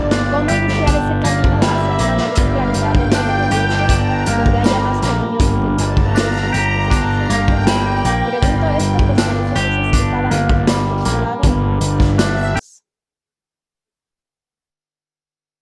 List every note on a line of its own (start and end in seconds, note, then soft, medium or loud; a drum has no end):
0.00 0.46 G1 medium
0.00 2.38 G2 medium
0.00 1.62 G3 medium
0.00 1.24 A#3 medium
0.00 0.11 D4 medium
0.00 0.48 G4 medium
0.11 0.86 D4 medium
0.11 snare loud
0.11 closed hi-hat medium
0.48 1.22 G1 medium
0.48 3.51 G4 medium
0.48 closed hi-hat medium
0.68 snare soft
0.86 3.14 D4 medium
0.86 kick medium
0.86 closed hi-hat medium
1.24 1.96 G1 medium
1.24 2.00 A#3 medium
1.24 closed hi-hat medium
1.43 2.15 E5 medium
1.43 kick medium
1.62 4.65 G3 medium
1.62 snare loud
1.62 closed hi-hat medium
1.99 2.18 A#1 medium
1.99 4.27 A#3 medium
1.99 closed hi-hat medium
2.17 snare soft
2.35 2.72 G1 loud
2.35 5.39 G2 medium
2.35 kick loud
2.35 closed hi-hat medium
2.70 3.71 G5 loud
2.70 closed hi-hat medium
2.75 3.47 G1 medium
2.95 kick medium
3.12 3.90 D4 medium
3.12 snare loud
3.12 closed hi-hat medium
3.12 tambourine medium
3.51 4.23 G1 medium
3.51 6.52 G4 medium
3.51 closed hi-hat medium
3.69 snare soft
3.84 4.58 A#5 loud
3.89 6.15 D4 medium
3.89 kick medium
3.89 closed hi-hat loud
4.26 4.99 G1 medium
4.26 5.03 A#3 medium
4.26 closed hi-hat medium
4.46 kick medium
4.64 7.67 G3 medium
4.64 snare loud
4.64 closed hi-hat medium
4.64 tambourine medium
5.02 5.20 A#1 medium
5.02 7.30 A#3 medium
5.02 snare soft
5.02 closed hi-hat medium
5.40 5.74 G1 medium
5.40 8.41 G2 medium
5.40 kick loud
5.40 closed hi-hat medium
5.78 6.50 G1 medium
5.78 closed hi-hat medium
5.96 6.74 A#5 loud
5.96 kick medium
6.15 6.90 D4 medium
6.15 snare loud
6.15 closed hi-hat medium
6.15 tambourine loud
6.36 snare soft
6.53 7.25 G1 medium
6.53 9.55 G4 medium
6.53 closed hi-hat medium
6.90 9.17 D4 medium
6.90 kick medium
6.90 closed hi-hat medium
7.30 8.01 G1 medium
7.30 8.05 A#3 medium
7.30 8.27 G5 loud
7.30 closed hi-hat medium
7.48 kick medium
7.67 10.68 G3 medium
7.67 snare loud
7.67 closed hi-hat medium
7.67 tambourine loud
8.05 8.22 A#1 medium
8.05 10.30 A#3 medium
8.05 closed hi-hat medium
8.42 8.76 G1 medium
8.42 11.42 G2 medium
8.42 9.15 G5 loud
8.42 kick loud
8.42 closed hi-hat medium
8.79 9.51 G1 medium
8.79 closed hi-hat medium
8.99 kick medium
9.18 9.93 D4 medium
9.18 snare loud
9.18 closed hi-hat loud
9.18 tambourine loud
9.56 10.27 G1 medium
9.56 12.55 G4 medium
9.56 closed hi-hat medium
9.93 12.18 D4 medium
9.93 kick medium
9.93 closed hi-hat loud
10.31 11.02 G1 medium
10.31 11.05 A#3 medium
10.31 closed hi-hat medium
10.49 kick medium
10.67 12.59 G3 medium
10.67 snare loud
10.67 closed hi-hat medium
10.67 tambourine loud
11.05 11.23 A#1 medium
11.05 12.59 A#3 medium
11.05 closed hi-hat medium
11.43 11.78 G1 medium
11.43 12.59 G2 medium
11.43 kick loud
11.43 closed hi-hat medium
11.80 12.52 G1 medium
11.80 closed hi-hat medium
12.00 12.59 E5 loud
12.00 kick medium
12.00 snare soft
12.18 12.59 D4 medium
12.18 snare loud
12.18 closed hi-hat loud
12.18 tambourine loud
12.55 12.59 G1 medium
12.55 12.59 G4 medium